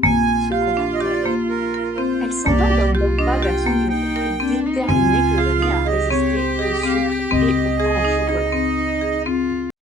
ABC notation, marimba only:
X:1
M:5/4
L:1/8
Q:1/4=124
K:Bbmix
V:1 name="Marimba"
B,2 G D G B,2 B C2 | B,2 G D G B,2 B C2 | C2 A E A C2 A C2 | C2 A E A C2 A C2 |]